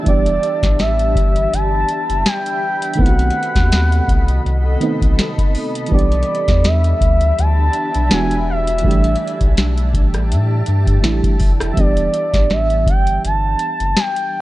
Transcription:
Already playing: ambient pad D4 G4 E5
0.03 sub bass E1, fm electric piano E3 G3 B3, ambient pad B5, kick, closed hi-hat
0.07 fm electric piano D4 G4, soft synth lead D5
0.26 closed hi-hat
0.43 closed hi-hat
0.63 sub bass A1, kick, snare, closed hi-hat
0.79 soft synth lead E5, snare, closed hi-hat
1.00 closed hi-hat
1.16 sub bass G1, kick, closed hi-hat
1.36 closed hi-hat
1.53 sub bass G1, soft synth lead A5, closed hi-hat
1.88 closed hi-hat
2.09 sub bass F#1, closed hi-hat
2.26 soft synth lead G5, snare, closed hi-hat
2.46 closed hi-hat
2.82 closed hi-hat
2.94 fm electric piano D#3 A3, closed hi-hat
2.99 sub bass B1, ambient pad C3 A4 D#5, fm electric piano B3 C4 E4, soft synth lead F#5, kick
3.06 fm electric piano F#4, closed hi-hat
3.19 closed hi-hat
3.30 closed hi-hat
3.43 closed hi-hat
3.55 sub bass D#2, kick, snare, closed hi-hat
3.72 snare, closed hi-hat
3.92 closed hi-hat
4.08 sub bass C2, kick, closed hi-hat
4.28 closed hi-hat
4.46 sub bass C2, closed hi-hat
4.80 fm electric piano D#3 A3 B3 C4 D#4, closed hi-hat
5.02 sub bass B1, kick, closed hi-hat
5.19 snare, closed hi-hat
5.38 kick, closed hi-hat
5.55 open hi-hat
5.75 closed hi-hat
5.87 fm electric piano E3 G3, closed hi-hat
5.91 sub bass B1, fm electric piano B3 D4 G4, ambient pad D4 G4 E5, soft synth lead D5, kick
5.99 closed hi-hat
6.12 closed hi-hat
6.23 closed hi-hat
6.35 closed hi-hat
6.48 sub bass E2, kick, snare, closed hi-hat
6.64 soft synth lead E5, snare, closed hi-hat
6.84 closed hi-hat
7.01 sub bass D2, kick, closed hi-hat
7.21 closed hi-hat
7.39 sub bass D2, soft synth lead A5, closed hi-hat
7.73 closed hi-hat
7.95 sub bass B1, closed hi-hat
8.10 sub bass E1, fm electric piano E3 G#3 B3 D4 F#4, soft synth lead G#5, snare, closed hi-hat
8.31 closed hi-hat
8.50 soft synth lead E5
8.67 closed hi-hat
8.79 fm electric piano E3, closed hi-hat
8.83 sub bass A1, fm electric piano G3 A3 D4, ambient pad G4 A5, kick
8.88 fm electric piano G4, closed hi-hat
9.04 closed hi-hat
9.16 closed hi-hat
9.27 closed hi-hat
9.41 sub bass B1, kick, closed hi-hat
9.57 snare, closed hi-hat
9.77 closed hi-hat
9.94 sub bass A1, kick, closed hi-hat
10.14 cross-stick, closed hi-hat
10.32 sub bass A2, closed hi-hat
10.66 sub bass G2, closed hi-hat
10.87 kick, closed hi-hat
11.02 sub bass A1, fm electric piano E3 G3 A3 D4 E4, snare, closed hi-hat
11.24 kick, closed hi-hat
11.40 sub bass F1, kick, open hi-hat
11.60 cross-stick, closed hi-hat
11.72 fm electric piano E3 G3, soft synth lead E5
11.77 sub bass E1, fm electric piano B3 D4 G4, soft synth lead D5, kick, closed hi-hat
11.97 closed hi-hat
12.14 closed hi-hat
12.34 sub bass A1, kick, snare, closed hi-hat
12.50 soft synth lead E5, snare, closed hi-hat
12.70 closed hi-hat
12.86 sub bass G1, soft synth lead G5, kick, closed hi-hat
13.07 closed hi-hat
13.24 sub bass G1, soft synth lead A5, closed hi-hat
13.59 closed hi-hat
13.80 sub bass F#1, closed hi-hat
13.97 soft synth lead G5, snare, closed hi-hat
14.17 closed hi-hat

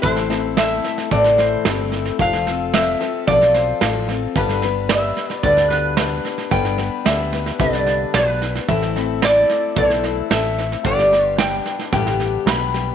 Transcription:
0.02 analog synth bass A1, steel-string acoustic guitar A2 E3 A3 C4 E4 A4, resonator guitar played with a steel bar C5, kick, snare
0.16 snare
0.30 steel-string acoustic guitar A3 C4 E4 A4, snare
0.57 steel-string acoustic guitar A3 C4 E4 A4, resonator guitar played with a steel bar E5, snare, hi-hat pedal
0.84 snare
0.98 snare
1.11 analog synth bass A1, steel-string acoustic guitar A2 E3 A3 C4 E4 A4, resonator guitar played with a steel bar D5, kick, snare
1.24 snare
1.38 resonator guitar played with a steel bar C5, snare
1.65 analog synth bass G1, steel-string acoustic guitar A3 C4 E4 A4, snare, hi-hat pedal
1.92 snare
2.06 snare
2.19 analog synth bass F1, steel-string acoustic guitar F3 C4 F4 A4, resonator guitar played with a steel bar F5, kick, snare
2.33 snare
2.47 steel-string acoustic guitar C4 F4 A4, snare
2.74 steel-string acoustic guitar F3 C4 F4 A4, resonator guitar played with a steel bar E5, snare, hi-hat pedal
2.99 steel-string acoustic guitar C4 F4 A4, snare
3.27 analog synth bass B1, steel-string acoustic guitar F3 C4 F4 A4, resonator guitar played with a steel bar D5, kick, snare
3.42 snare
3.54 resonator guitar played with a steel bar C5, snare
3.81 analog synth bass A1, steel-string acoustic guitar F3 C4 F4 A4, snare, hi-hat pedal
4.08 steel-string acoustic guitar C4 F4 A4, snare
4.35 analog synth bass G1, steel-string acoustic guitar G2 D3 G3 B3 D4 B4, resonator guitar played with a steel bar B4, kick, snare
4.49 snare
4.62 steel-string acoustic guitar G3 B3 D4 B4, snare
4.89 steel-string acoustic guitar G3 B3 D4 B4, resonator guitar played with a steel bar E5, snare, hi-hat pedal
5.17 snare
5.30 resonator guitar played with a steel bar D5, snare
5.43 analog synth bass D2, steel-string acoustic guitar G2 D3 G3 B3 D4 B4, resonator guitar played with a steel bar D5, kick, snare
5.57 snare
5.70 resonator guitar played with a steel bar B4, snare
5.97 steel-string acoustic guitar G3 B3 D4 B4, snare, hi-hat pedal
6.25 snare
6.38 snare
6.51 analog synth bass G1, steel-string acoustic guitar G2 D3 G3 B3 D4 B4, resonator guitar played with a steel bar G5, kick, snare
6.65 snare
6.78 steel-string acoustic guitar G3 B3 D4 B4, snare
7.05 analog synth bass D2, steel-string acoustic guitar G3 B3 D4 B4, resonator guitar played with a steel bar E5, snare, hi-hat pedal
7.33 steel-string acoustic guitar G3 B3 D4 B4, snare
7.46 snare
7.59 analog synth bass C2, steel-string acoustic guitar G2 D3 G3 B3 D4 B4, resonator guitar played with a steel bar D5, kick, snare
7.73 snare
7.87 snare
8.14 analog synth bass B1, steel-string acoustic guitar G3 B3 D4 B4, resonator guitar played with a steel bar B4, snare, hi-hat pedal
8.42 snare
8.55 snare
8.68 analog synth bass A1, steel-string acoustic guitar A2 E3 A3 C4 E4 A4, resonator guitar played with a steel bar E5, kick, snare
8.82 snare
8.95 steel-string acoustic guitar A3 C4 E4 A4, snare
9.21 steel-string acoustic guitar A3 C4 E4 A4, resonator guitar played with a steel bar D5, snare, hi-hat pedal
9.50 snare
9.76 analog synth bass B1, steel-string acoustic guitar A2 E3 A3 C4 E4 A4, resonator guitar played with a steel bar C5, kick, snare
9.90 snare
10.04 snare
10.30 analog synth bass A1, steel-string acoustic guitar A3 C4 E4 A4, resonator guitar played with a steel bar E5, snare, hi-hat pedal
10.58 snare
10.72 snare
10.84 analog synth bass G1, steel-string acoustic guitar G2 D3 G3 B3 D4 G4, resonator guitar played with a steel bar D5, kick, snare
10.99 snare
11.11 steel-string acoustic guitar G3 B3 D4 G4, snare
11.38 steel-string acoustic guitar G3 B3 D4 G4, resonator guitar played with a steel bar G5, snare, hi-hat pedal
11.66 snare
11.79 snare
11.92 analog synth bass A1, steel-string acoustic guitar G2 D3 G3 B3 D4 G4, resonator guitar played with a steel bar G5, kick, snare
12.07 snare
12.20 snare
12.46 analog synth bass B1, steel-string acoustic guitar G3 B3 D4 G4, resonator guitar played with a steel bar B5, snare, hi-hat pedal
12.74 steel-string acoustic guitar G3 B3 D4 G4, snare

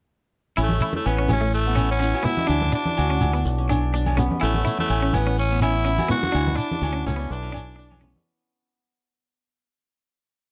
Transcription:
0.57 fingered electric bass A1, qanun C#4, clean electric guitar E4, low agogo, shekere
0.63 tenor saxophone A3
0.69 high conga
0.81 qanun E4, clean electric guitar E4, shekere
0.93 tenor saxophone A3, high conga
1.05 fingered electric bass A1, tenor saxophone B3, qanun C#4, low agogo, shekere
1.18 clean electric guitar C#4
1.28 fingered electric bass A1, qanun C#4, high conga, low conga, low agogo, shekere
1.32 tenor saxophone C#4
1.41 clean electric guitar A3
1.53 tenor saxophone A3, shekere
1.66 qanun B3
1.76 clean electric guitar C#4, qanun C#4, low agogo, shekere
1.91 tenor saxophone C#4
2.00 clean electric guitar C#4, qanun E4, shekere
2.14 qanun F#4, low agogo
2.23 clean electric guitar B3, tenor saxophone E4, qanun E4, low conga, shekere
2.37 qanun F#4, high conga, shekere
2.47 fingered electric bass D2, clean electric guitar D4, tenor saxophone D4, qanun E4, low agogo, shekere
2.62 high conga
2.72 clean electric guitar D4, qanun D4, tenor saxophone D4, shekere
2.86 high conga
2.98 fingered electric bass D2, qanun F#4, low agogo, shekere
3.10 clean electric guitar C#4
3.21 fingered electric bass D2, high conga, low conga, low agogo, shekere
3.33 clean electric guitar B3, qanun D4
3.45 fingered electric bass B1, shekere
3.58 qanun C#4
3.69 clean electric guitar D4, qanun D4, low agogo, shekere
3.94 clean electric guitar D4, qanun D4, shekere
4.06 qanun C#4, high conga, low agogo
4.17 qanun B3, clean electric guitar C#4, low conga, shekere
4.31 high conga
4.40 fingered electric bass A1, tenor saxophone A3, qanun C#4, clean electric guitar E4, low agogo, shekere
4.54 high conga
4.65 clean electric guitar E4, qanun E4, shekere
4.79 tenor saxophone A3, high conga
4.89 fingered electric bass A1, qanun C#4, low agogo, shekere
5.02 clean electric guitar C#4
5.13 fingered electric bass A1, tenor saxophone B3, qanun C#4, high conga, low conga, low agogo, shekere
5.27 clean electric guitar C#4
5.38 tenor saxophone C#4, shekere
5.51 qanun B3
5.61 clean electric guitar C#4, qanun C#4, tenor saxophone E4, low agogo, shekere
5.85 clean electric guitar C#4, qanun E4, shekere
5.98 qanun F#4, high conga, low agogo
6.08 clean electric guitar B3, qanun E4, tenor saxophone F#4, low conga, shekere
6.22 qanun F#4, high conga, shekere
6.32 fingered electric bass D2, clean electric guitar D4, qanun E4, low agogo, shekere
6.47 high conga
6.56 clean electric guitar D4, qanun D4, tenor saxophone D4, shekere
6.71 high conga, shekere
6.82 fingered electric bass D2, qanun F#4, low conga, low agogo, shekere
6.93 clean electric guitar C#4
7.06 fingered electric bass C#2, tenor saxophone C#4, qanun E4, high conga, low conga, low agogo, shekere
7.16 clean electric guitar B3, qanun D4
7.21 shekere
7.31 fingered electric bass B1, tenor saxophone D4, shekere
7.43 qanun C#4
7.52 clean electric guitar D4, qanun D4, low agogo, shekere
7.70 shekere
7.76 clean electric guitar D4, qanun D4
7.81 shekere
7.90 qanun C#4, high conga, low agogo
8.01 qanun B3, clean electric guitar C#4, low conga
8.16 high conga, shekere

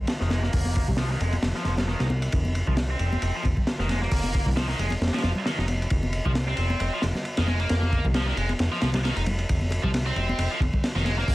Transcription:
0.07 snare, ride
0.20 analog synth bass F1, distorted electric guitar D#3, snare
0.30 distorted electric guitar G#3, snare, ride, high conga
0.43 distorted electric guitar A#3, snare
0.53 analog synth bass F1, kick, open hi-hat
0.65 high conga
0.76 kick, ride
0.88 analog synth bass C2, kick, low conga
0.97 distorted electric guitar F3, snare, ride, high conga
1.11 distorted electric guitar D#3, snare
1.21 analog synth bass F1, distorted electric guitar G#3, ride
1.32 ride, high conga
1.43 analog synth bass F1, snare, ride
1.54 distorted electric guitar F3, snare
1.65 analog synth bass F1, distorted electric guitar F3, snare, ride, high conga
1.77 snare, ride, low conga
1.88 distorted electric guitar D#3, snare
2.00 analog synth bass C2, distorted electric guitar D#4, snare, ride
2.10 high conga
2.22 ride
2.32 analog synth bass F1, kick, ride
2.45 high conga
2.55 ride
2.67 analog synth bass C2, distorted electric guitar F3, kick, low conga
2.77 snare, ride, high conga
2.90 distorted electric guitar C4
2.99 analog synth bass F1, ride
3.13 high conga
3.22 analog synth bass F1, ride
3.35 distorted electric guitar F3
3.43 analog synth bass F1, kick, ride, high conga
3.57 kick, low conga
3.67 snare, ride
3.79 analog synth bass F1, distorted electric guitar D#3, snare
3.89 distorted electric guitar G#3, snare, ride, high conga
4.02 distorted electric guitar A#3, snare
4.11 analog synth bass F1, kick, open hi-hat
4.24 high conga
4.34 kick, ride
4.46 analog synth bass C2, kick, low conga
4.57 distorted electric guitar F3, snare, ride, high conga
4.69 distorted electric guitar D#3, snare
4.79 analog synth bass F1, distorted electric guitar G#3, ride
4.90 ride, high conga
5.01 analog synth bass F1, snare, ride
5.08 snare, ride
5.14 distorted electric guitar F3, snare, ride
5.18 snare, ride
5.23 analog synth bass F1, distorted electric guitar F3, snare, ride, high conga
5.35 low conga
5.46 distorted electric guitar D#3, snare, ride
5.58 analog synth bass F1, distorted electric guitar D#4, snare
5.68 ride, high conga
5.82 ride
5.90 analog synth bass F1, kick, ride
6.03 high conga
6.13 ride
6.26 analog synth bass C2, distorted electric guitar F3, kick, low conga
6.35 snare, ride, high conga
6.48 distorted electric guitar C4
6.57 analog synth bass F1, ride
6.70 high conga
6.80 analog synth bass F1, ride
6.93 distorted electric guitar F3
7.02 analog synth bass F1, snare, ride, high conga
7.15 snare, low conga
7.25 ride
7.37 analog synth bass F1, distorted electric guitar D#3, snare, ride
7.47 distorted electric guitar G#3, snare, high conga
7.60 distorted electric guitar A#3, ride
7.69 analog synth bass F1, snare, ride
7.83 high conga
7.92 kick, ride
8.04 analog synth bass C2, kick, low conga
8.14 distorted electric guitar F3, snare, ride, high conga
8.28 distorted electric guitar D#3, snare
8.37 analog synth bass F1, distorted electric guitar G#3, ride
8.49 ride, high conga
8.59 analog synth bass F1, snare, ride
8.72 distorted electric guitar F3, snare
8.82 analog synth bass C2, distorted electric guitar F3, snare, ride, high conga
8.94 snare, ride, low conga
9.04 distorted electric guitar D#3, snare, ride
9.16 analog synth bass F1, distorted electric guitar D#4, ride
9.26 ride, high conga, low conga
9.38 ride
9.49 analog synth bass F1, kick, ride
9.61 high conga
9.70 ride, high bongo
9.84 analog synth bass C2, distorted electric guitar F3, kick, low conga
9.94 snare, ride, high conga
10.06 distorted electric guitar C4
10.16 analog synth bass F1, ride
10.29 high conga
10.38 analog synth bass F1, ride
10.51 distorted electric guitar F3
10.60 analog synth bass F1, kick, ride, high conga
10.73 kick, low conga
10.84 snare, ride
10.95 analog synth bass F1, distorted electric guitar D#3, snare
11.05 distorted electric guitar G#3, snare, ride, high conga
11.18 distorted electric guitar A#3, snare
11.28 analog synth bass F1, kick, open hi-hat

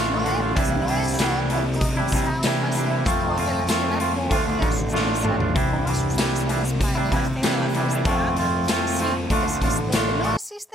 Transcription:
Already playing: picked electric bass A1, clean electric guitar D3 A3 D4 F4
0.24 clean electric guitar D3 A3 D4 F4, closed hi-hat
0.40 clean electric guitar A3 D4 F4
0.55 picked electric bass C2, clean electric guitar C3 E3 G3 D4 E4, kick, closed hi-hat
0.87 clean electric guitar E3 G3 D4 E4, closed hi-hat
1.19 clean electric guitar C3 E3 G3 D4 E4, snare, closed hi-hat, tambourine
1.50 clean electric guitar E3 G3 D4 E4, closed hi-hat
1.66 muted clean electric guitar stroke
1.81 picked electric bass C3, kick, closed hi-hat
1.97 clean electric guitar G3 D4 E4
2.12 picked electric bass C3, clean electric guitar E3 G3 D4, kick, closed hi-hat
2.16 clean electric guitar E4
2.30 muted clean electric guitar stroke
2.43 clean electric guitar C3 E3 G3 D4 E4, snare, closed hi-hat, tambourine
2.74 clean electric guitar E3 G3 D4 E4, closed hi-hat
2.90 clean electric guitar G3 D4 E4
3.05 picked electric bass F2, clean electric guitar F3 A3 C4 F4, kick, closed hi-hat
3.37 clean electric guitar F3 A3 C4 F4, closed hi-hat
3.67 clean electric guitar F3 A3 C4 F4, snare, closed hi-hat, tambourine
3.99 clean electric guitar F3 A3 C4 F4, closed hi-hat
4.15 muted clean electric guitar stroke
4.29 picked electric bass D2, clean electric guitar D3 A3 D4 F4, kick, closed hi-hat
4.45 clean electric guitar A3 D4 F4
4.60 picked electric bass A1, clean electric guitar D3 A3 D4 F4, kick, closed hi-hat
4.76 muted clean electric guitar stroke
4.91 clean electric guitar D3 A3 D4 F4, snare
5.22 clean electric guitar D3 A3 D4 F4, mid tom
5.38 clean electric guitar A3 D4 F4, floor tom
5.54 picked electric bass C2, clean electric guitar C3 E3 G3 D4 E4, kick, closed hi-hat
5.85 clean electric guitar E3 G3 D4 E4, closed hi-hat
6.17 clean electric guitar C3 E3 G3 D4 E4, snare, closed hi-hat, tambourine
6.49 clean electric guitar E3 G3 D4 E4, closed hi-hat
6.64 muted clean electric guitar stroke
6.80 picked electric bass C3, kick, closed hi-hat
6.95 clean electric guitar G3 D4 E4
7.11 picked electric bass C3, clean electric guitar E3 G3 D4 E4, kick, closed hi-hat
7.27 muted clean electric guitar stroke
7.42 clean electric guitar C3 E3 G3 D4 E4, snare, closed hi-hat, tambourine
7.74 clean electric guitar E3 G3 D4 E4, closed hi-hat
7.90 clean electric guitar G3 D4 E4
8.05 picked electric bass F2, clean electric guitar F3 A3 C4 F4, kick, closed hi-hat
8.36 clean electric guitar F3 A3 C4 F4, closed hi-hat
8.68 clean electric guitar F3 A3 C4 F4, snare, closed hi-hat, tambourine
8.99 clean electric guitar F3 A3 C4 F4, closed hi-hat
9.16 muted clean electric guitar stroke
9.30 picked electric bass D2, clean electric guitar D3 A3 D4 F4, kick, closed hi-hat
9.46 clean electric guitar A3 D4 F4
9.62 picked electric bass A1, clean electric guitar D3 A3 D4 F4, kick, closed hi-hat
9.78 muted clean electric guitar stroke
9.92 clean electric guitar D3 A3 D4 F4, snare, closed hi-hat, tambourine
10.23 clean electric guitar D3 A3 D4 F4, closed hi-hat

